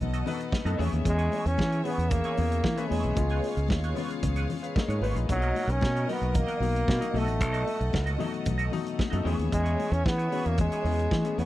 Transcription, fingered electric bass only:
0.00 B1
0.65 F#2
0.79 E2
0.93 D#2
1.06 E2
1.46 E2
1.59 E3
1.98 E2
2.38 E2
2.64 E3
2.91 E2
3.04 B1
3.17 C#2
3.57 C#2
3.70 D#2
4.23 C#2
4.88 G#2
5.01 G#1
5.15 A#1
5.29 B1
5.67 B1
5.83 B2
6.21 B1
6.60 B1
6.88 B2
7.14 B1
7.27 A1
7.41 B1
7.81 B1
7.94 C#2
8.46 B1
9.13 F#2
9.25 E2
9.39 D#2
9.53 E2
9.92 E2
10.06 E3
10.46 E2
10.84 E2
11.11 E3
11.38 E2

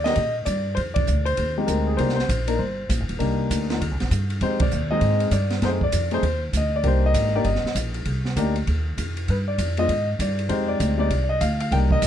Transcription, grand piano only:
0.04 A#3 D4 D#4 G4 D#5
0.45 D5
0.75 C5
0.94 D5
1.25 C5
1.58 G#3 C4 D#4 G4
1.67 A#4
1.87 G#4
1.97 A#3 D4 D#4 G4 C5
2.16 C5
2.47 A#3 D4 D#4 A#4
2.59 C5
3.19 A#3 D4 D#4 G4
3.69 A#3 D4 D#4 F4
4.42 G#3 C4 D#4 G4 C5
4.61 D5
4.91 G#3 C4 D#4 G#4 D#5
5.32 D5
5.62 A3 C4 D#4 G#4 C5
5.84 D5
6.12 A3 C4 D#4 G#4 C5
6.57 D#5
6.76 D5
6.83 A#3 D4 D#4 G4 C5
7.06 D#5
7.35 A#3 D4 D#4 G4 D5
7.44 D#5
8.37 A#3 D4 D#4 G4
9.30 B4
9.48 D5
9.78 G#3 B3 D4 F4 D#5
10.21 D5
10.49 G#3 C4 D#4 G4 C5
10.68 D5
10.98 G#3 C4 D#4 G4 D5
11.24 D5
11.29 D#5
11.41 F5
11.61 F5
11.72 A#3 D4 D#4 G4 G5
11.92 D#5

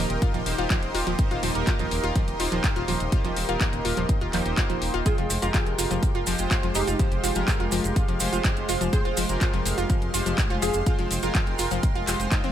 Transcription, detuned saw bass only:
0.10 D#1
0.34 D#1
0.46 D#1
0.58 D#1
0.83 D#1
0.95 D#1
1.07 D#1
1.31 D#1
1.43 D#1
1.55 D#1
1.79 D#1
1.91 D#1
2.04 D#1
2.28 D#1
2.40 D#1
2.52 D#1
2.76 D#1
2.88 D#1
3.00 D#1
3.25 D#1
3.37 D#1
3.49 D#1
3.73 D#1
3.85 D#1
3.97 D#1
4.21 D#1
4.33 D#1
4.46 D#1
4.70 D#1
4.82 D#1
4.94 D#1
5.18 F1
5.30 F1
5.42 F1
5.67 F1
5.78 F1
5.91 F1
6.15 F1
6.27 F1
6.39 F1
6.63 F1
6.75 F1
6.87 F1
7.12 F1
7.24 F1
7.36 F1
7.60 F1
7.72 F1
7.84 F1
8.08 F1
8.20 F1
8.33 F1
8.57 F1
8.69 F1
8.81 F1
9.05 F1
9.17 F1
9.29 F1
9.54 F1
9.66 F1
9.78 F1
10.02 F1
10.14 F1
10.26 F1
10.50 F1
10.62 F1
10.75 F1
10.99 F1
11.11 F1
11.23 F1
11.47 F1
11.59 F1
11.71 F1
11.96 F1
12.07 F1
12.20 F1
12.44 F1

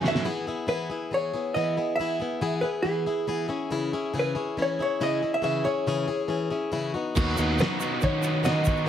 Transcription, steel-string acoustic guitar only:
0.03 F#3 A3 C#4 F#4
0.25 E3 B3 E4 G#4
0.47 B3 E4 G#4
0.67 E3 B3 E4 G#4
0.90 B3 E4 G#4
1.11 E3 B3 E4 G#4
1.33 B3 E4 G#4
1.56 E3 B3 E4 G#4
1.77 B3 E4 G#4
1.99 E3 B3 E4 G#4
2.20 B3 E4 G#4
2.41 E3 B3 E4 G#4
2.62 B3 E4 G#4
2.84 E3 B3 E4 G#4
3.06 B3 E4 G#4
3.27 E3 B3 E4 G#4
3.48 C#4 E4 G#4
3.70 C#3 E3 C#4 E4 G#4
3.93 C#4 E4 G#4
4.13 C#3 E3 C#4 E4 G#4
4.35 C#4 E4 G#4
4.57 E3 C#4 E4 G#4
4.79 C#4 E4 G#4
5.00 C#3 E3 C#4 E4 G#4
5.22 C#4 E4 G#4
5.42 C#3 E3 C#4 E4 G#4
5.64 C#4 E4 G#4
5.87 C#3 E3 C#4 E4 G#4
6.08 C#4 E4 G#4
6.28 E3 C#4 E4 G#4
6.50 C#4 E4 G#4
6.72 C#3 E3 C#4 E4 G#4
6.94 B3 D#4 F#4
7.15 D#3 F#3 B3 D#4 F#4
7.37 B3 D#4 F#4
7.59 D#3 F#3 B3 D#4 F#4
7.79 B3 D#4 F#4
8.01 F#3 B3 D#4 F#4
8.23 B3 D#4 F#4
8.43 D#3 F#3 B3 D#4 F#4
8.66 B3 D#4 F#4
8.86 D#3

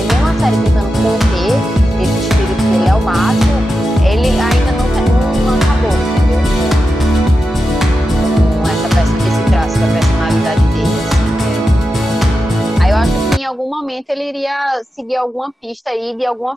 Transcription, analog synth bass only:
0.11 A1
0.39 A2
0.66 A1
0.94 A2
1.21 A1
1.49 A2
1.76 A1
2.04 A2
2.19 A1
2.31 A1
2.59 A2
2.86 A1
3.14 A2
3.41 A1
3.69 A2
3.97 D2
4.24 D1
4.39 D2
4.52 D2
4.79 D1
5.07 D2
5.35 D1
5.62 D2
5.90 D1
6.17 D2
6.45 D1
6.59 D2
6.72 D2
7.00 D1
7.27 D2
7.55 D1
7.82 D2
8.10 D1
8.37 A1
8.64 A2
8.80 A1
8.92 A1
9.20 A2
9.47 A1
9.76 A2
10.02 A1
10.30 A2
10.57 A1
10.84 A2
10.99 A1
11.12 A1
11.40 A2
11.67 A1
11.95 A2
12.22 A1
12.50 A2
12.77 D2
13.05 D1
13.19 D2
13.32 D2

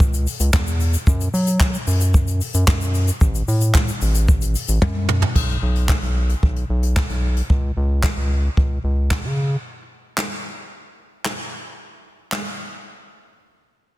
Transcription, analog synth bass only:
Already playing: C#2
0.40 C#2
0.53 E2
1.07 F#2
1.34 F#3
1.87 F#2
2.54 F#2
2.68 F#2
3.21 A1
3.48 A2
4.02 A1
4.68 A1
4.82 F#2
5.36 B1
5.62 B1
6.02 B1
6.43 B1
6.69 B1
7.10 B1
7.50 C#2
7.77 C#2
8.17 C#2
8.57 C#2
8.84 C#2
9.24 C#3

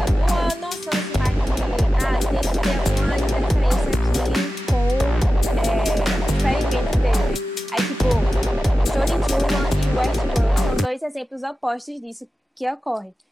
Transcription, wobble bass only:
0.07 G1
1.36 A1
1.79 G1
2.00 G1
2.43 F1
3.07 A1
3.50 G1
4.14 A#1
5.21 G1
5.43 G1
5.86 F1
6.50 A1
6.93 G1
8.22 A1
8.64 G1
8.86 G1
9.29 F1
9.93 A1
10.36 G1

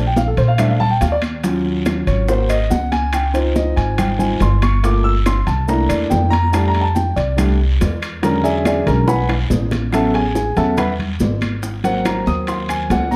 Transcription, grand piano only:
0.07 G5
0.17 F5
0.28 A4
0.38 C5
0.48 F5
0.58 A3 C4 D4 E5
0.70 F5
0.80 A5
0.91 G5
1.01 F5
1.12 D5
1.44 F#3 C#4 F4
2.07 C#5
2.28 A#3 C4 F#4 C5
2.50 D#5
2.70 F#5
2.92 G#5
3.14 G5
3.34 C4 D#4 F4 C5
3.56 D#5
3.76 G#5
3.98 G5
4.19 C4 D#4 F4 G#5
4.42 C6
4.63 C#6
4.83 A3 A#3 F4 D6
5.04 E6
5.26 C6
5.47 A5
5.68 A3 A#3 D4 E4 A#5
5.89 D5
6.10 G5
6.30 A#5
6.52 G3 A3 D4 A5
6.68 A#5
6.81 A5
6.95 G5
7.16 D5
7.37 G3 A3 D4
8.22 D3 F#3 G#3 C#4 A#4 A#5
8.44 G#4 D5 E5 G#5
8.66 G#4 D5 E5 G#5
8.86 D3 F#3 G#3 C#4 A#4 A#5
9.08 B4 F#5 G#5 B5
9.93 F#3 B3 C#4 A4 E5 F#5 A5
10.14 G#4 G#5
10.36 G#4 G#5
10.57 F#3 B3 C#4 A4 E5 F#5 A5
10.78 B4 E5 F#5 B5
11.84 F#3 A#3 C4 F#5
12.06 A#5
12.27 D#6
12.48 C6
12.69 G#5
12.92 F#5
13.11 A#5

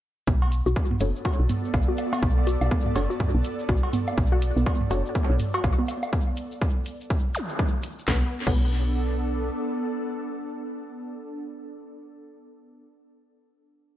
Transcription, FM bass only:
0.27 B1
0.66 B1
1.01 F#1
1.39 B1
1.74 B1
2.23 B1
2.61 B1
2.96 F#1
3.35 B1
3.69 B1
4.18 B1
4.56 B1
4.91 F#1
5.30 B1
5.64 B1
8.08 B1
8.47 B1

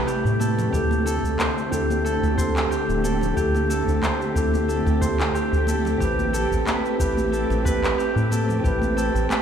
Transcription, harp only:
Already playing: A4 B4
0.07 G4
0.40 A4
0.73 G4
1.06 A4
1.39 C5
1.72 G4
2.05 A4
2.38 C5
2.71 G4
3.04 A4
3.37 G4
3.70 A4
4.03 C5
4.36 G4
4.68 A4
5.01 C5
5.34 G4
5.68 A4
6.00 G4
6.33 A4
6.66 B4
7.00 G4
7.32 A4
7.65 B4
7.98 G4
8.31 A4
8.64 G4
8.97 A4
9.30 B4

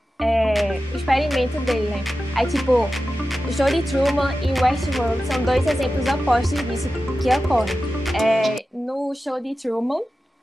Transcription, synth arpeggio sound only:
0.20 D4
0.44 C4
0.70 G4
0.95 F4
1.08 C4
1.33 D5
1.58 C4
1.70 D4
1.95 C4
2.19 G4
2.45 F4
2.58 C4
2.83 D5
3.08 C4
3.19 D4
3.44 C4
3.69 G4
3.94 F4
4.07 C4
4.33 D5
4.58 C4
4.69 D4
4.94 C4
5.19 G4
5.45 F4
5.58 C4
5.83 D5
6.08 C4
6.20 D4
6.45 C4
6.69 G4
6.95 F4
7.08 C4
7.33 D5
7.45 C4
7.58 C5
7.69 A4
7.83 D4
7.94 D4
8.08 F4
8.19 D4
8.44 C4

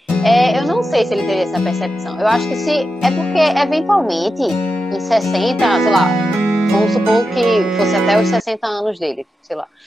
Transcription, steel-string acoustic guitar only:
0.09 E3 F#3 B3 E4 G#4
1.18 B3 E4 G#4
1.55 F#3 B3 E4 G#4
2.29 F#3 B3 E4 G#4
3.01 F#3 C#4 F#4
3.06 A#4
4.49 F#3 C#4 F#4 A#4
5.22 F#3 C#4 F#4 A#4
5.59 E3 F#3 B3 E4 G#4
5.95 E3 F#3 B3 E4 G#4
6.32 B3 E4 G#4
6.69 F#3 B3 E4 G#4
7.05 B3 E4 G#4
7.79 B3 E4 G#4
8.15 F#3 E4 G#4

